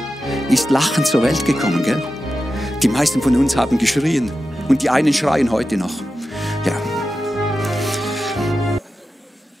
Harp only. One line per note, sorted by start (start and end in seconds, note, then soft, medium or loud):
0.00 0.23 C#3 medium
0.00 0.15 C#4 medium
0.00 0.25 F4 medium
0.00 0.47 A#4 medium
0.00 0.25 F5 medium
0.00 0.71 A#5 medium
0.09 0.30 A#3 medium
0.16 2.22 C#4 medium
0.24 1.21 C#3 medium
0.32 1.06 A#3 medium
0.39 0.55 D#4 medium
0.48 0.89 A#4 medium
0.56 0.97 D#4 medium
0.64 0.80 D#5 medium
0.73 1.71 A#5 medium
0.81 1.62 D#5 medium
0.90 1.45 A#4 medium
0.98 1.37 D#4 medium
1.07 1.30 A#3 medium
1.15 2.12 G3 medium
1.23 2.22 C#3 medium
1.31 2.04 A#3 medium
1.39 1.54 D#4 medium
1.46 1.87 A#4 medium
1.55 1.97 D#4 medium
1.64 1.79 D#5 medium
1.72 2.22 A#5 medium
1.89 2.22 A#4 medium
1.98 2.36 D#4 medium
2.06 2.22 A#3 medium
2.14 2.22 G3 medium
2.21 3.21 C3 medium
2.29 3.03 C4 medium
2.37 3.21 D#4 medium
2.45 2.95 G#4 medium
2.54 2.85 C5 medium
2.61 2.77 D#5 medium
2.70 3.21 G#5 medium
2.78 3.21 D#5 medium
2.87 3.21 C5 medium
2.96 3.21 G#4 medium
3.04 3.21 C4 medium
3.12 3.21 G#3 soft
3.20 4.22 C#3 medium
3.28 4.03 A#3 medium
3.36 3.52 F4 soft
3.44 3.86 A#4 medium
3.53 3.95 F4 medium
3.61 3.78 F5 medium
3.71 4.73 A#5 soft
3.79 4.23 F5 medium
3.87 4.46 A#4 soft
3.96 4.22 F4 soft
4.05 4.28 A#3 soft
4.13 4.22 C#4 soft
4.21 5.26 D#3 medium
4.29 5.09 A#3 soft
4.38 4.54 G4 soft
4.47 4.91 A#4 soft
4.56 5.00 G4 medium
4.65 4.82 G5 soft
4.74 5.78 A#5 medium
4.83 5.69 G5 soft
4.92 5.51 A#4 soft
5.01 5.43 G4 soft
5.10 5.34 A#3 soft
5.18 6.22 D#4 soft
5.27 6.33 D#3 soft
5.35 6.13 A#3 soft
5.44 5.60 G4 soft
5.52 5.96 A#4 soft
5.62 6.05 G4 soft
5.70 5.87 G5 soft
5.79 6.32 A#5 soft
5.88 6.32 G5 soft
5.97 6.33 A#4 soft
6.06 6.32 G4 soft
6.14 6.32 A#3 soft
6.23 8.38 D#4 soft
6.31 7.32 G#2 medium
6.48 7.48 G#3 medium
6.65 6.99 G#4 medium
6.82 7.16 C5 medium
7.17 7.83 C5 medium
7.33 8.34 G#2 medium
7.49 8.51 G#3 medium
7.66 8.01 G#4 medium
7.84 8.18 C5 medium
8.19 8.37 C5 medium
8.35 8.78 G#2 medium
8.52 8.78 G#3 medium
8.69 8.78 G#4 medium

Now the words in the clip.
ist lachend zur Welt gekommen, gell? Die meisten von uns haben geschrien und die einen schreien heute noch. Ja.